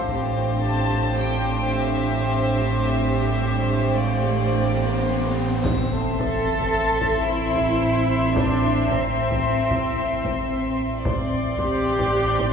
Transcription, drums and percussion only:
0.08 taiko
0.89 taiko
5.64 taiko, triangle
6.19 taiko
6.60 taiko
7.01 taiko
7.55 taiko
8.36 taiko
8.91 taiko
9.31 taiko
9.71 taiko
10.25 taiko
11.05 taiko
11.59 taiko
11.99 taiko
12.39 taiko

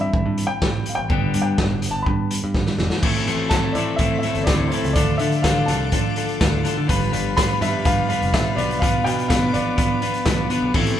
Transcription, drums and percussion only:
0.14 kick
0.38 closed hi-hat
0.62 kick, snare
0.86 closed hi-hat
1.10 kick
1.34 closed hi-hat
1.58 kick, snare
1.82 closed hi-hat
2.06 kick
2.31 closed hi-hat
2.54 kick, snare
2.66 snare
2.78 snare
2.90 snare
3.03 kick, crash
3.15 closed hi-hat
3.27 closed hi-hat
3.51 kick, snare, closed hi-hat
3.75 closed hi-hat
3.99 kick, closed hi-hat
4.23 closed hi-hat
4.35 closed hi-hat
4.47 kick, snare, closed hi-hat
4.72 closed hi-hat
4.84 closed hi-hat
4.95 kick, closed hi-hat
5.19 closed hi-hat
5.32 closed hi-hat
5.44 kick, snare, closed hi-hat
5.68 snare, closed hi-hat
5.92 kick, closed hi-hat
6.16 closed hi-hat
6.29 closed hi-hat
6.41 kick, snare, closed hi-hat
6.65 snare, closed hi-hat
6.89 kick, closed hi-hat
7.02 closed hi-hat
7.13 closed hi-hat
7.37 kick, snare, closed hi-hat
7.62 snare, closed hi-hat
7.85 kick, closed hi-hat
8.10 closed hi-hat
8.22 closed hi-hat
8.34 kick, snare, closed hi-hat
8.58 closed hi-hat
8.71 closed hi-hat
8.82 kick, closed hi-hat
9.06 closed hi-hat
9.19 closed hi-hat
9.30 kick, snare, closed hi-hat
9.54 closed hi-hat
9.78 kick, closed hi-hat
10.02 closed hi-hat
10.14 closed hi-hat
10.25 kick, snare, closed hi-hat
10.50 closed hi-hat
10.74 kick, crash
10.86 closed hi-hat

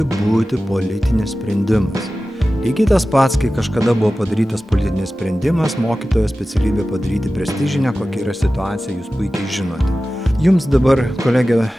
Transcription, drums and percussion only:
0.11 snare, closed hi-hat
0.34 closed hi-hat
0.57 closed hi-hat
0.81 closed hi-hat
1.03 kick, closed hi-hat
1.26 closed hi-hat
1.50 closed hi-hat
1.74 closed hi-hat
1.94 snare, closed hi-hat
2.42 kick, closed hi-hat
2.65 closed hi-hat
2.87 kick, closed hi-hat
3.11 closed hi-hat
3.34 kick, closed hi-hat
3.58 closed hi-hat
3.81 snare, closed hi-hat
4.04 closed hi-hat
4.25 closed hi-hat
4.50 closed hi-hat
4.72 kick, closed hi-hat
4.96 closed hi-hat
5.18 closed hi-hat
5.41 closed hi-hat
5.64 snare, closed hi-hat
6.11 kick, closed hi-hat
6.34 closed hi-hat
6.56 kick, closed hi-hat
6.80 closed hi-hat
7.03 closed hi-hat
7.27 closed hi-hat
7.48 snare, closed hi-hat
7.73 closed hi-hat
7.95 closed hi-hat
8.19 closed hi-hat
8.42 kick, closed hi-hat
8.65 closed hi-hat
8.88 closed hi-hat
9.12 closed hi-hat
9.34 snare, closed hi-hat
9.81 kick, closed hi-hat
10.04 closed hi-hat
10.26 kick, closed hi-hat
10.50 closed hi-hat
10.72 kick, closed hi-hat
10.96 closed hi-hat
11.18 snare, closed hi-hat
11.42 closed hi-hat
11.64 closed hi-hat

